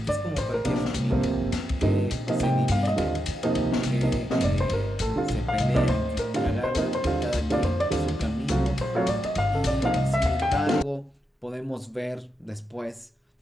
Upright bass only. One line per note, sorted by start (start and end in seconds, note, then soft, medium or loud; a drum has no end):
0.07 0.36 G1 medium
0.37 0.65 A1 medium
0.65 0.93 A#1 medium
0.94 1.23 C2 medium
1.24 1.34 D2 medium
1.34 1.41 A#1 medium
1.42 1.51 G1 medium
1.52 1.81 F2 medium
1.82 2.10 G2 medium
2.11 2.39 A#2 medium
2.40 2.68 C3 medium
2.69 2.97 G2 medium
2.98 3.26 D#2 medium
3.27 3.55 F2 medium
3.55 3.65 D#2 medium
3.65 3.74 C2 medium
3.74 3.83 A#1 medium
3.84 4.12 C2 medium
4.12 4.29 A#1 medium
4.29 muted upright bass stroke soft
4.41 4.69 F1 medium
4.70 4.99 G1 medium
5.00 5.16 A1 loud
5.17 muted upright bass stroke soft
5.29 5.57 A#1 medium
5.58 5.87 C2 medium
5.88 6.16 D2 medium
6.17 6.45 A2 medium
6.46 6.62 G2 medium
6.63 muted upright bass stroke soft
6.75 7.03 F2 medium
7.04 7.32 D#2 medium
7.33 7.61 D2 medium
7.62 7.90 F2 medium
7.91 8.19 D#2 medium
8.20 8.48 D2 medium
8.49 8.77 C2 medium
8.77 9.06 A#1 medium
9.06 9.23 A1 medium
9.24 muted upright bass stroke soft
9.36 9.64 G1 medium
9.64 9.93 A#1 loud
9.94 10.22 C2 medium
10.22 10.51 D#2 medium
10.51 10.79 G2 medium